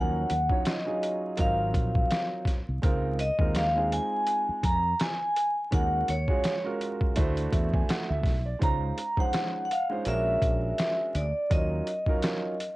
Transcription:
Already playing: fretless electric bass D#2, grand piano F3 F#3 C#4 D#4 A#4, vibraphone F#5
0.30 fretless electric bass D#2, closed hi-hat
0.49 grand piano F#3 C#4 D#4 F4 C#5, kick
0.65 vibraphone D#5, snare, closed hi-hat
0.85 grand piano F#3 C#4 D#4 F4 G#4
1.03 closed hi-hat
1.37 fretless electric bass G#1, grand piano F#3 C4 D#4 F4 A#4, vibraphone F5, kick, closed hi-hat
1.74 fretless electric bass A#1, kick, closed hi-hat
1.95 kick
2.11 snare, closed hi-hat
2.45 kick, snare, closed hi-hat
2.69 fretless electric bass C2
2.82 fretless electric bass C#2, grand piano G#3 C4 D#4 F4 A#4, kick, closed hi-hat
3.19 vibraphone D#5, closed hi-hat
3.39 fretless electric bass D#2, grand piano G#3 C4 D#4 F4 A#4, kick
3.55 vibraphone F5, snare, closed hi-hat
3.75 grand piano G#3 C4 D#4 F4 G#4
3.92 vibraphone G#5, closed hi-hat
4.27 closed hi-hat
4.49 muted fretless electric bass stroke
4.63 fretless electric bass F2, vibraphone A#5, kick, closed hi-hat
5.00 vibraphone G#5, snare, closed hi-hat
5.36 closed hi-hat
5.71 fretless electric bass D#2, grand piano G#3 C#4 D#4 F#4 A#4, vibraphone F#5, kick, closed hi-hat
6.08 fretless electric bass D#2, vibraphone C#5, closed hi-hat
6.28 grand piano G#3 C#4 F4 F#4 G#4, kick
6.44 snare, closed hi-hat
6.64 grand piano G#3 C#4 F4 F#4 A#4
6.81 closed hi-hat
7.01 kick
7.16 fretless electric bass D2, grand piano A3 D4 E4 F#4 C5, kick, closed hi-hat
7.37 closed hi-hat
7.52 fretless electric bass E2, grand piano E5, kick, closed hi-hat
7.74 grand piano G#5, kick
7.89 grand piano F#5, snare, closed hi-hat
8.09 fretless electric bass D2, grand piano E5
8.23 fretless electric bass B1, kick, snare, open hi-hat
8.46 grand piano D5
8.59 fretless electric bass C#2, grand piano G#3 C#4 D#4 F4 C5, vibraphone A#5, kick, closed hi-hat
8.98 closed hi-hat
9.17 grand piano F3 G#3 C#4 D#4 C5, vibraphone F#5, kick
9.33 snare, closed hi-hat
9.65 vibraphone F#5
9.71 vibraphone F5, closed hi-hat
9.90 grand piano G#3 C#4 D#4 F4 C5
10.05 fretless electric bass A#1, grand piano G#3 C#4 D4 F#4 A#4, vibraphone E5, closed hi-hat
10.42 fretless electric bass A#1, kick, closed hi-hat
10.78 snare, closed hi-hat
11.15 fretless electric bass D2, vibraphone D5, closed hi-hat
11.50 fretless electric bass D#2, grand piano F#3 C#4 D#4 F4 A#4, vibraphone D#5, kick, closed hi-hat
11.87 closed hi-hat
12.06 grand piano F#3 C#4 D#4 F4 A#4, kick
12.22 snare, closed hi-hat
12.60 closed hi-hat

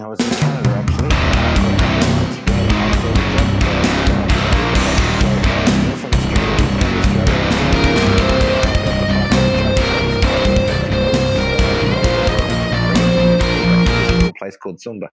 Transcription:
0.20 snare
0.31 snare
0.42 high tom
0.65 mid tom
0.88 floor tom
0.99 floor tom
1.10 picked electric bass C1, distorted electric guitar C2 G2 C3, kick, china
1.32 picked electric bass D#1, distorted electric guitar D#2 A#2 D#3, kick
1.56 picked electric bass C1, distorted electric guitar C2 G2, kick, china
1.78 picked electric bass C1, distorted electric guitar C2 G2 C3, kick
2.01 picked electric bass C1, distorted electric guitar C2 G2, snare, china
2.47 picked electric bass C1, distorted electric guitar C2 G2, kick, china
2.69 picked electric bass G#1, distorted electric guitar G#2 D#3 G#3, kick
2.92 picked electric bass C1, distorted electric guitar C2 G2, kick, china
3.15 picked electric bass F#1, distorted electric guitar F#2 C#3 F#3, kick
3.37 picked electric bass C1, distorted electric guitar C2 G2, kick, china
3.60 picked electric bass C1, distorted electric guitar C2 G2 C3, kick
3.82 picked electric bass C#1, distorted electric guitar C#2 G#2 C#3, snare, china
4.06 picked electric bass C1, distorted electric guitar C2 G2, kick
4.28 picked electric bass C1, distorted electric guitar C2 G2 C3, kick, china
4.51 picked electric bass A#1, distorted electric guitar A#2 F3 A#3, kick
4.74 picked electric bass C1, distorted electric guitar C2 G2 C3, kick, crash, china
4.97 picked electric bass D#1, distorted electric guitar D#2 A#2 D#3, kick
5.20 picked electric bass C1, distorted electric guitar C2 G2, kick, china
5.44 picked electric bass C1, distorted electric guitar C2 G2 C3, kick
5.66 picked electric bass C1, distorted electric guitar C2 G2, snare, china
6.12 picked electric bass C1, distorted electric guitar C2 G2, kick, china
6.36 picked electric bass G#1, distorted electric guitar G#2 D#3 G#3, kick
6.59 picked electric bass C1, distorted electric guitar C2 G2, kick, china
6.81 picked electric bass F#1, distorted electric guitar F#2 C#3 F#3, kick
7.04 picked electric bass C1, distorted electric guitar C2 G2, kick, china
7.27 picked electric bass C1, distorted electric guitar C2 G2 C3, kick
7.49 picked electric bass C#1, distorted electric guitar C#2 G#2 C#3, snare
7.62 high tom
7.73 lead electric guitar A#4, kick
7.84 kick
7.94 picked electric bass C1, distorted electric guitar C2 G2 C3, snare
8.07 mid tom
8.18 lead electric guitar C5, kick
8.29 kick
8.40 picked electric bass C1, distorted electric guitar C2 G2 C3, kick, china
8.62 picked electric bass C1, distorted electric guitar C2 G2, kick
8.66 lead electric guitar D#5
8.75 kick
8.85 picked electric bass C1, distorted electric guitar C2 G2, china
9.08 picked electric bass C1, distorted electric guitar C2 G2, lead electric guitar D5
9.31 picked electric bass C2, distorted electric guitar C2 G2, lead electric guitar C5, snare, china
9.53 picked electric bass C1, distorted electric guitar C2 G2
9.76 picked electric bass C1, distorted electric guitar C2 G2 C3, kick, china
9.81 lead electric guitar A#4
9.99 picked electric bass C1, distorted electric guitar C2 G2
10.22 picked electric bass C1, distorted electric guitar C2 G2 C3, lead electric guitar C5, kick, china
10.45 picked electric bass C1, distorted electric guitar C2 G2, kick
10.56 kick
10.67 picked electric bass C1, distorted electric guitar C2 G2, lead electric guitar D5, china
10.90 picked electric bass C1, distorted electric guitar C2 G2, lead electric guitar C5
11.12 distorted electric guitar C2 G2, picked electric bass C2, snare, china
11.35 picked electric bass C1, distorted electric guitar C2 G2, lead electric guitar A#4
11.59 picked electric bass C1, distorted electric guitar C2 G2 C3, kick, china
11.81 picked electric bass A1, distorted electric guitar C2 G2, lead electric guitar C5
12.04 picked electric bass A#1, distorted electric guitar A#2 F3 A#3, kick, china
12.27 picked electric bass A#1, distorted electric guitar A#2 F3, lead electric guitar D#5, kick
12.39 kick
12.49 picked electric bass A#1, distorted electric guitar A#2 F3, china
12.71 picked electric bass A#1, distorted electric guitar A#2 F3, lead electric guitar D5
12.94 picked electric bass A#1, distorted electric guitar A#2 F3, lead electric guitar C5, snare, china
13.17 picked electric bass A#1, distorted electric guitar A#2 F3
13.40 picked electric bass A#1, distorted electric guitar A#2 F3 A#3, lead electric guitar A#4, kick, china
13.63 picked electric bass A#1, distorted electric guitar A#2 F3
13.86 picked electric bass A#1, distorted electric guitar A#2 F3 A#3, lead electric guitar A#4, kick, china
14.09 picked electric bass A#1, distorted electric guitar A#2 F3, kick
14.20 kick

